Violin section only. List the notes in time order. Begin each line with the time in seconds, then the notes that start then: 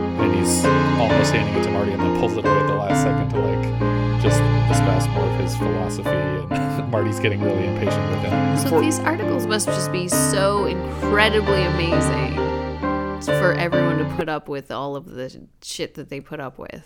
Already playing: D#4 G#4
2.90 D4 G#4
6.51 C4 G#4
10.12 D4 G4
13.73 D#4 G#4